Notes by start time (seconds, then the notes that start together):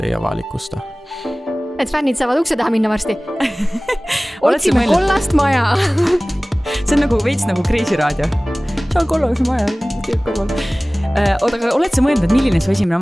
Already playing: G4 D5 A5
0.20 A5
0.43 A5
0.79 G5
0.88 D4
1.11 A5
1.24 C4 E4 F4 A4 D5
1.47 C4 E4 F4 A4 D5
1.70 E5
2.59 A5
3.05 C4 E4 F4 A4 D5
3.27 C4 E4 F4 A4 D5
3.36 E5
3.81 G5
4.04 F5
4.71 G5 B5, kick, crash
4.85 C4 F4 G4 A4 D5
4.94 G1, closed hi-hat
5.08 C4 F4 G4 A4 D5, closed hi-hat, high conga
5.17 snare
5.30 kick, closed hi-hat
5.39 G2, closed hi-hat
5.53 closed hi-hat, high conga
5.75 cross-stick, closed hi-hat
5.84 closed hi-hat
5.98 closed hi-hat
6.07 snare
6.20 G5 B5, closed hi-hat, high conga
6.29 G1, closed hi-hat
6.43 cross-stick, closed hi-hat
6.52 kick
6.65 C4 F4 G4 A4 D5
6.74 G1, closed hi-hat
6.88 C4 F4 G4 A4 D5, closed hi-hat, high conga
6.97 D5 F5, snare
7.11 kick, closed hi-hat
7.20 G2, closed hi-hat
7.33 closed hi-hat, high conga
7.42 F5 A5
7.56 cross-stick, closed hi-hat
7.65 F5 A5, kick, closed hi-hat
7.78 C4 F4 G4 A4 D5, closed hi-hat
7.87 snare
8.01 E5 G5, closed hi-hat
8.10 D1, closed hi-hat
8.23 C2, cross-stick, closed hi-hat
8.32 F5 A5, kick
8.46 C4 E4 F4 A4 D5
8.55 D1, closed hi-hat
8.69 closed hi-hat, high conga
8.77 snare
8.91 kick, closed hi-hat
9.00 D2, closed hi-hat
9.14 closed hi-hat, high conga
9.36 cross-stick, closed hi-hat
9.45 closed hi-hat
9.59 closed hi-hat
9.68 snare
9.81 F5 A5, closed hi-hat, high conga
9.90 D1, closed hi-hat
10.04 cross-stick, closed hi-hat
10.13 kick
10.26 C4 E4 F4 A4 D5
10.35 D1, closed hi-hat
10.49 C4 E4 F4 A4 D5, closed hi-hat, high conga
10.58 C5 E5, snare
10.72 kick, closed hi-hat
10.81 D2, closed hi-hat
10.94 closed hi-hat, high conga
11.03 E5 G5
11.17 cross-stick, closed hi-hat
11.26 A1 D5 F5, kick, closed hi-hat
11.39 closed hi-hat
11.48 snare
11.62 C5 E5, closed hi-hat
11.71 closed hi-hat
11.84 cross-stick, closed hi-hat
11.93 G5 B5, kick
12.07 C4 F4 G4 A4 D5
12.16 G1, closed hi-hat
12.29 C4 F4 G4 A4 D5, closed hi-hat, high conga
12.38 snare
12.52 kick, closed hi-hat
12.61 G2, closed hi-hat
12.74 closed hi-hat, high conga